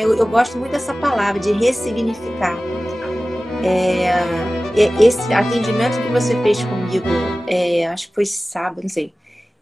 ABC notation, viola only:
X:1
M:4/4
L:1/16
Q:1/4=137
K:Em
V:1 name="Viola" clef=bass
E, G, E, G, E, G, E, G, E, G, E, G, E, G, E, G, | F, A, F, A, F, A, F, A, F, A, F, A, F, A, F, A, | B, A, B, A, B, A, B, A, E, G, E, G, E, G, E, G, | B, A, B, A, B, A, B, A, B, A, B, A, B, A, B, A, |
G,2 z12 z2 |]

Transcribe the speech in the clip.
Eu, eu gosto muito dessa palavra, de ressignificar. É, esse atendimento que você fez comigo, é, acho que foi sábado, não sei,